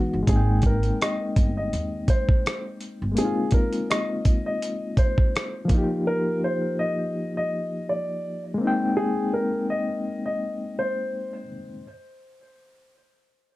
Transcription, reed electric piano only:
0.00 0.27 E3 medium
0.00 0.21 G#3 medium
0.00 0.29 B3 medium
0.00 0.30 D#4 medium
0.00 0.30 F#4 medium
0.23 3.10 G#3 medium
0.23 3.12 A#3 medium
0.29 3.14 C4 medium
0.29 3.15 D#4 medium
0.36 3.17 G5 medium
3.11 5.63 G#3 medium
3.11 5.65 A#3 medium
3.18 5.66 C4 medium
3.18 5.68 D#4 medium
3.24 5.70 F4 medium
5.65 8.53 F3 medium
5.65 8.54 A#3 medium
5.71 8.57 D#4 medium
5.71 8.56 F4 medium
5.78 8.59 G4 medium
8.54 11.42 G#3 medium
8.54 11.44 A#3 medium
8.61 11.45 C4 medium
8.61 11.47 D#4 medium
8.67 11.48 G5 loud

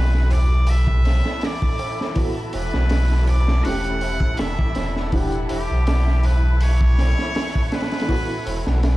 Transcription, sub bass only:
0.00 1.21 B1 loud
2.54 2.71 E1 loud
2.74 3.61 B1 loud
3.65 4.18 E1 loud
4.39 4.56 E1 medium
4.76 5.47 E1 loud
5.50 5.67 E1 loud
5.70 7.14 B1 loud
8.46 8.63 E1 medium
8.66 8.96 B1 loud

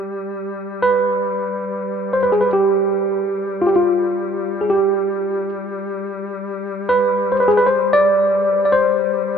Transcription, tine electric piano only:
0.00 0.85 G4 medium
0.82 2.19 B4 loud
2.13 2.23 C5 medium
2.23 2.32 B4 medium
2.32 2.41 G#4 medium
2.41 2.50 B4 medium
2.53 3.65 G4 medium
3.62 3.68 F4 medium
3.67 3.73 G4 medium
3.76 4.74 F4 medium
4.61 4.69 G#4 medium
4.70 5.49 G4 medium
6.89 7.36 B4 medium
7.32 7.42 C5 medium
7.40 7.50 B4 medium
7.48 7.58 G#4 medium
7.57 7.67 B4 medium
7.66 7.95 C5 medium
7.93 8.64 D5 loud
8.65 8.74 D5 medium
8.72 9.38 C5 medium

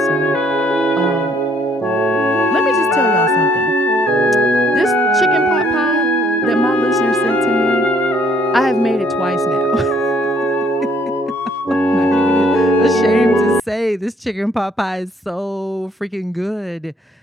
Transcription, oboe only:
0.00 0.36 C#5 medium
0.35 1.45 B4 medium
1.82 2.93 C#5 medium
2.91 3.29 F#5 medium
3.27 4.08 A5 medium
4.07 4.84 G#5 medium
4.84 5.59 F#5 medium
5.58 5.66 A5 medium
5.64 6.46 G#5 medium
6.44 7.31 G#4 medium
7.29 8.14 F5 medium
8.12 8.68 D#5 medium
8.99 9.93 D#5 medium
9.91 10.80 C#5 soft
11.69 12.13 C#5 medium
12.12 12.57 B4 medium
12.56 13.60 C#5 medium

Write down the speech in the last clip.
So, um, let me just tell y'all something. This chicken pot pie that my listener sent to me, I have made it twice now. I'm not even ashamed to say this chicken pot pie is so freaking good.